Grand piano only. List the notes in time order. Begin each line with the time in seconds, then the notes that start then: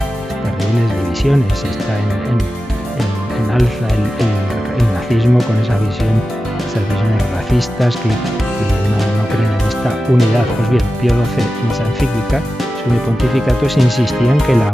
Already playing: A2 G5
0.00 C4 G4 A4 E5
0.30 C4 G4 A4 E5
0.59 C4 G4 A4 E5
0.89 D3 C4 F4 A4 D5
1.49 C4 F4 A4 D5
1.79 C4 F4 A4 D5
2.09 C4 F4 A4 D5
2.70 E5
2.85 F5
3.00 A5
3.15 C6
3.30 D3 C4 F#4 A4 D5
3.90 C4 F#4 A4 D5
4.20 C4 F#4 A4 E5
4.49 C4 F#4 A4 D5
4.79 C4 F#4 A4 D5
5.09 C4 F#4 A4 D5
5.39 C4 F#4 A4 D5
5.69 C4 F#4 A4 D5
5.99 G2 B3 F4 G4 D5
6.29 B3 F4 G4 E5
6.59 B3 F4 G4 D5
6.89 B3 F4 G4 D5
7.19 B3 F4 G4 D5
7.49 B3 F4 G4 D5 A5
7.80 G5 D6
7.95 F5 B5
8.10 E5 G5
8.25 F5
8.39 C3 E4 G4 C5
8.69 E4 G4 A4
8.99 E4 G4 C5
9.29 E4 G4 B4
9.59 E4 G4 C5
9.89 D5
10.20 E5
10.35 C5
10.49 G2 D4 G4 B4
11.09 D4 G4 B4
11.39 D4 G4 B4
11.69 D4 G4 B4
11.99 D4 G4 B4
12.29 D4 G4 B4
12.59 D4 G4 A4
12.90 D4 G4 D5
13.19 G#2 D#4 G#4 C5
13.49 D#4 G#4 C5
13.80 D#4 G#4 C5
14.10 D#4 G#4 C5
14.40 D#4 G#4 A#4